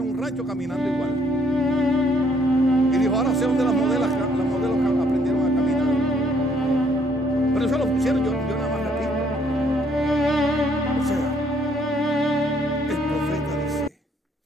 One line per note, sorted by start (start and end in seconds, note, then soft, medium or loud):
0.00 13.88 D2 medium
0.00 13.88 A2 medium
0.00 12.75 C4 medium
0.00 11.36 F4 medium
0.00 13.88 D5 medium
0.70 1.17 D4 medium
1.21 2.24 D4 medium
2.23 3.26 C4 medium
3.25 4.27 D4 medium
4.25 5.27 C4 medium
5.28 6.32 D4 medium
6.30 7.05 C4 medium
7.32 7.78 C4 medium
7.83 8.33 C4 medium
8.32 9.35 A3 medium
9.34 9.85 C4 medium
9.83 10.87 D4 loud
10.86 11.35 C4 medium
11.36 12.91 D4 loud
12.90 13.42 D#4 medium
12.90 13.88 A#4 medium
12.95 13.88 G4 medium
13.40 13.88 D4 medium